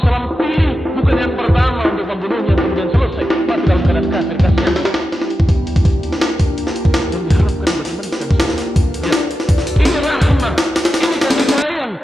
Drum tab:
HH |o-o-o-o-o-o-o-o-|o-o-o-o-o-o-o-o-|o-o-o-o-o-o-o-o-|o-ooooo-o-o-o-oo|
SD |---oo----o--o---|----o-o--o--ooo-|---oo-oo-o---o--|--ooooo-oo------|
BD |o-----o----o----|oo---------o----|o-------o-o-----|oo---------oo--o|

HH |o-o-o-o-o-o-o-o-|o-o-o-o-o-o-o-o-|o-o-o-o-o-o-o-o-|o-o-o-oooooooooo|
SD |---oo----o--o---|----o-o--o--ooo-|---oo--o-o--o---|----o-oooooooooo|
BD |o-----o----o----|oo---------o----|o-------o--o----|oo--------------|